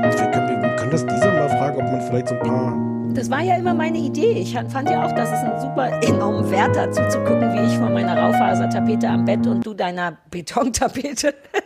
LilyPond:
<<
  \new Staff \with { instrumentName = "Grand piano" } { \time 4/4 \key ees \minor \tempo 4 = 100 << { ees''16 ges''16 f''8 ees''8. f''16 ees''16 f''16 ges''8 f''8. ees''16 | bes'2. r4 | ges''16 f''16 ees''16 ges''16 f''8. ees''16 des''8. ces''16 ces''8 ees''16 des''16 | d''16 f''16 ees''8 d''16 f''16 ees''16 ges''16 f''4. r8 | } \\ { <ees' aes'>1 | <ees' ges'>2 <d' f'>2 | <bes ees'>2 <ces' f'>2 | <bes d'>1 | } >> }
  \new Staff \with { instrumentName = "Grand piano" } { \clef bass \time 4/4 \key ees \minor ces8 ces8 ces8 ces8 ces8 ces8 ces8 ces8 | bes,8 bes,8 bes,8 bes,8 bes,8 bes,8 bes,8 bes,8 | ees8 ees8 ees8 ees8 aes,8 aes,8 aes,8 aes,8 | bes,8 bes,8 bes,8 bes,8 bes,8 bes,8 bes,8 bes,8 | }
>>